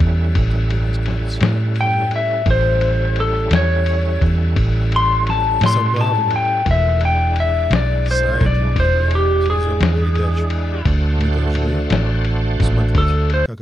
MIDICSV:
0, 0, Header, 1, 5, 480
1, 0, Start_track
1, 0, Tempo, 700117
1, 1685, Time_signature, 12, 3, 24, 8
1, 9228, End_track
2, 0, Start_track
2, 0, Title_t, "Electric slide guitar"
2, 0, Program_c, 0, 29
2, 1238, Note_on_c, 0, 79, 102
2, 1455, Note_off_c, 0, 79, 0
2, 1479, Note_on_c, 0, 76, 68
2, 1696, Note_off_c, 0, 76, 0
2, 1718, Note_on_c, 0, 72, 98
2, 2168, Note_off_c, 0, 72, 0
2, 2196, Note_on_c, 0, 69, 96
2, 2414, Note_off_c, 0, 69, 0
2, 2436, Note_on_c, 0, 73, 110
2, 2888, Note_off_c, 0, 73, 0
2, 3401, Note_on_c, 0, 84, 91
2, 3617, Note_off_c, 0, 84, 0
2, 3633, Note_on_c, 0, 81, 88
2, 3853, Note_off_c, 0, 81, 0
2, 3879, Note_on_c, 0, 84, 91
2, 4096, Note_off_c, 0, 84, 0
2, 4119, Note_on_c, 0, 81, 84
2, 4336, Note_off_c, 0, 81, 0
2, 4359, Note_on_c, 0, 79, 89
2, 4576, Note_off_c, 0, 79, 0
2, 4599, Note_on_c, 0, 76, 93
2, 4816, Note_off_c, 0, 76, 0
2, 4835, Note_on_c, 0, 79, 85
2, 5053, Note_off_c, 0, 79, 0
2, 5075, Note_on_c, 0, 76, 83
2, 5293, Note_off_c, 0, 76, 0
2, 5317, Note_on_c, 0, 74, 84
2, 5535, Note_off_c, 0, 74, 0
2, 5560, Note_on_c, 0, 72, 91
2, 5776, Note_off_c, 0, 72, 0
2, 5802, Note_on_c, 0, 74, 80
2, 6016, Note_off_c, 0, 74, 0
2, 6032, Note_on_c, 0, 72, 88
2, 6251, Note_off_c, 0, 72, 0
2, 6275, Note_on_c, 0, 67, 78
2, 6492, Note_off_c, 0, 67, 0
2, 6513, Note_on_c, 0, 68, 98
2, 7428, Note_off_c, 0, 68, 0
2, 8898, Note_on_c, 0, 69, 102
2, 9120, Note_off_c, 0, 69, 0
2, 9144, Note_on_c, 0, 72, 86
2, 9228, Note_off_c, 0, 72, 0
2, 9228, End_track
3, 0, Start_track
3, 0, Title_t, "Tonewheel organ"
3, 0, Program_c, 1, 16
3, 0, Note_on_c, 1, 55, 72
3, 0, Note_on_c, 1, 61, 71
3, 0, Note_on_c, 1, 64, 71
3, 0, Note_on_c, 1, 69, 70
3, 1659, Note_off_c, 1, 55, 0
3, 1659, Note_off_c, 1, 61, 0
3, 1661, Note_off_c, 1, 64, 0
3, 1662, Note_off_c, 1, 69, 0
3, 1686, Note_on_c, 1, 64, 73
3, 1687, Note_on_c, 1, 55, 70
3, 1691, Note_on_c, 1, 61, 71
3, 1691, Note_on_c, 1, 69, 77
3, 4540, Note_off_c, 1, 55, 0
3, 4540, Note_off_c, 1, 64, 0
3, 4542, Note_off_c, 1, 61, 0
3, 4542, Note_off_c, 1, 69, 0
3, 4560, Note_on_c, 1, 51, 59
3, 4560, Note_on_c, 1, 57, 62
3, 4563, Note_on_c, 1, 72, 64
3, 4564, Note_on_c, 1, 65, 65
3, 4803, Note_off_c, 1, 51, 0
3, 4803, Note_off_c, 1, 57, 0
3, 4804, Note_off_c, 1, 72, 0
3, 4804, Note_on_c, 1, 56, 62
3, 4805, Note_off_c, 1, 65, 0
3, 4805, Note_on_c, 1, 64, 63
3, 4806, Note_on_c, 1, 62, 61
3, 4810, Note_on_c, 1, 74, 63
3, 7414, Note_off_c, 1, 56, 0
3, 7414, Note_off_c, 1, 64, 0
3, 7415, Note_off_c, 1, 62, 0
3, 7417, Note_off_c, 1, 74, 0
3, 7444, Note_on_c, 1, 66, 65
3, 7445, Note_on_c, 1, 57, 71
3, 7445, Note_on_c, 1, 62, 70
3, 7445, Note_on_c, 1, 72, 73
3, 9228, Note_off_c, 1, 57, 0
3, 9228, Note_off_c, 1, 62, 0
3, 9228, Note_off_c, 1, 66, 0
3, 9228, Note_off_c, 1, 72, 0
3, 9228, End_track
4, 0, Start_track
4, 0, Title_t, "Fingered electric bass"
4, 0, Program_c, 2, 33
4, 2, Note_on_c, 2, 40, 101
4, 223, Note_off_c, 2, 40, 0
4, 245, Note_on_c, 2, 33, 97
4, 938, Note_off_c, 2, 33, 0
4, 968, Note_on_c, 2, 45, 87
4, 1660, Note_off_c, 2, 45, 0
4, 1688, Note_on_c, 2, 33, 98
4, 2380, Note_off_c, 2, 33, 0
4, 2405, Note_on_c, 2, 40, 96
4, 2859, Note_off_c, 2, 40, 0
4, 2891, Note_on_c, 2, 40, 97
4, 3110, Note_off_c, 2, 40, 0
4, 3130, Note_on_c, 2, 33, 90
4, 3821, Note_off_c, 2, 33, 0
4, 3846, Note_on_c, 2, 45, 92
4, 4539, Note_off_c, 2, 45, 0
4, 4569, Note_on_c, 2, 28, 97
4, 5260, Note_off_c, 2, 28, 0
4, 5281, Note_on_c, 2, 35, 94
4, 5735, Note_off_c, 2, 35, 0
4, 5765, Note_on_c, 2, 35, 90
4, 5986, Note_off_c, 2, 35, 0
4, 6007, Note_on_c, 2, 28, 82
4, 6697, Note_off_c, 2, 28, 0
4, 6722, Note_on_c, 2, 40, 96
4, 7413, Note_off_c, 2, 40, 0
4, 7443, Note_on_c, 2, 38, 110
4, 8133, Note_off_c, 2, 38, 0
4, 8162, Note_on_c, 2, 33, 95
4, 8612, Note_off_c, 2, 33, 0
4, 8639, Note_on_c, 2, 33, 88
4, 8859, Note_off_c, 2, 33, 0
4, 8877, Note_on_c, 2, 38, 81
4, 9228, Note_off_c, 2, 38, 0
4, 9228, End_track
5, 0, Start_track
5, 0, Title_t, "Drums"
5, 1, Note_on_c, 9, 36, 84
5, 3, Note_on_c, 9, 51, 64
5, 70, Note_off_c, 9, 36, 0
5, 71, Note_off_c, 9, 51, 0
5, 241, Note_on_c, 9, 51, 83
5, 243, Note_on_c, 9, 36, 99
5, 310, Note_off_c, 9, 51, 0
5, 311, Note_off_c, 9, 36, 0
5, 483, Note_on_c, 9, 51, 65
5, 551, Note_off_c, 9, 51, 0
5, 724, Note_on_c, 9, 51, 61
5, 740, Note_on_c, 9, 38, 31
5, 793, Note_off_c, 9, 51, 0
5, 809, Note_off_c, 9, 38, 0
5, 964, Note_on_c, 9, 51, 74
5, 979, Note_on_c, 9, 38, 106
5, 1032, Note_off_c, 9, 51, 0
5, 1048, Note_off_c, 9, 38, 0
5, 1204, Note_on_c, 9, 51, 57
5, 1273, Note_off_c, 9, 51, 0
5, 1447, Note_on_c, 9, 51, 55
5, 1515, Note_off_c, 9, 51, 0
5, 1686, Note_on_c, 9, 36, 102
5, 1686, Note_on_c, 9, 51, 71
5, 1754, Note_off_c, 9, 51, 0
5, 1755, Note_off_c, 9, 36, 0
5, 1927, Note_on_c, 9, 51, 63
5, 1996, Note_off_c, 9, 51, 0
5, 2165, Note_on_c, 9, 51, 59
5, 2234, Note_off_c, 9, 51, 0
5, 2405, Note_on_c, 9, 51, 96
5, 2421, Note_on_c, 9, 38, 118
5, 2474, Note_off_c, 9, 51, 0
5, 2490, Note_off_c, 9, 38, 0
5, 2647, Note_on_c, 9, 51, 67
5, 2716, Note_off_c, 9, 51, 0
5, 2890, Note_on_c, 9, 36, 78
5, 2892, Note_on_c, 9, 51, 63
5, 2958, Note_off_c, 9, 36, 0
5, 2961, Note_off_c, 9, 51, 0
5, 3129, Note_on_c, 9, 36, 107
5, 3129, Note_on_c, 9, 51, 85
5, 3197, Note_off_c, 9, 36, 0
5, 3198, Note_off_c, 9, 51, 0
5, 3373, Note_on_c, 9, 51, 67
5, 3442, Note_off_c, 9, 51, 0
5, 3611, Note_on_c, 9, 51, 62
5, 3627, Note_on_c, 9, 38, 33
5, 3680, Note_off_c, 9, 51, 0
5, 3696, Note_off_c, 9, 38, 0
5, 3847, Note_on_c, 9, 51, 89
5, 3863, Note_on_c, 9, 38, 92
5, 3916, Note_off_c, 9, 51, 0
5, 3932, Note_off_c, 9, 38, 0
5, 4089, Note_on_c, 9, 51, 60
5, 4157, Note_off_c, 9, 51, 0
5, 4323, Note_on_c, 9, 51, 60
5, 4392, Note_off_c, 9, 51, 0
5, 4566, Note_on_c, 9, 51, 74
5, 4567, Note_on_c, 9, 36, 96
5, 4635, Note_off_c, 9, 51, 0
5, 4636, Note_off_c, 9, 36, 0
5, 4804, Note_on_c, 9, 51, 63
5, 4873, Note_off_c, 9, 51, 0
5, 5045, Note_on_c, 9, 51, 59
5, 5113, Note_off_c, 9, 51, 0
5, 5285, Note_on_c, 9, 51, 74
5, 5300, Note_on_c, 9, 38, 119
5, 5353, Note_off_c, 9, 51, 0
5, 5369, Note_off_c, 9, 38, 0
5, 5526, Note_on_c, 9, 51, 59
5, 5594, Note_off_c, 9, 51, 0
5, 5765, Note_on_c, 9, 36, 77
5, 5765, Note_on_c, 9, 51, 57
5, 5780, Note_on_c, 9, 38, 31
5, 5833, Note_off_c, 9, 51, 0
5, 5834, Note_off_c, 9, 36, 0
5, 5849, Note_off_c, 9, 38, 0
5, 6005, Note_on_c, 9, 36, 108
5, 6007, Note_on_c, 9, 51, 80
5, 6074, Note_off_c, 9, 36, 0
5, 6076, Note_off_c, 9, 51, 0
5, 6244, Note_on_c, 9, 51, 66
5, 6313, Note_off_c, 9, 51, 0
5, 6484, Note_on_c, 9, 51, 53
5, 6552, Note_off_c, 9, 51, 0
5, 6723, Note_on_c, 9, 51, 77
5, 6739, Note_on_c, 9, 38, 103
5, 6791, Note_off_c, 9, 51, 0
5, 6807, Note_off_c, 9, 38, 0
5, 6962, Note_on_c, 9, 51, 63
5, 7031, Note_off_c, 9, 51, 0
5, 7200, Note_on_c, 9, 51, 64
5, 7269, Note_off_c, 9, 51, 0
5, 7442, Note_on_c, 9, 36, 111
5, 7442, Note_on_c, 9, 51, 86
5, 7511, Note_off_c, 9, 36, 0
5, 7511, Note_off_c, 9, 51, 0
5, 7684, Note_on_c, 9, 51, 66
5, 7752, Note_off_c, 9, 51, 0
5, 7919, Note_on_c, 9, 51, 65
5, 7988, Note_off_c, 9, 51, 0
5, 8160, Note_on_c, 9, 51, 88
5, 8176, Note_on_c, 9, 38, 104
5, 8228, Note_off_c, 9, 51, 0
5, 8244, Note_off_c, 9, 38, 0
5, 8396, Note_on_c, 9, 51, 60
5, 8464, Note_off_c, 9, 51, 0
5, 8638, Note_on_c, 9, 36, 86
5, 8639, Note_on_c, 9, 51, 70
5, 8655, Note_on_c, 9, 38, 30
5, 8706, Note_off_c, 9, 36, 0
5, 8707, Note_off_c, 9, 51, 0
5, 8723, Note_off_c, 9, 38, 0
5, 8877, Note_on_c, 9, 36, 105
5, 8877, Note_on_c, 9, 51, 77
5, 8945, Note_off_c, 9, 51, 0
5, 8946, Note_off_c, 9, 36, 0
5, 9117, Note_on_c, 9, 51, 63
5, 9185, Note_off_c, 9, 51, 0
5, 9228, End_track
0, 0, End_of_file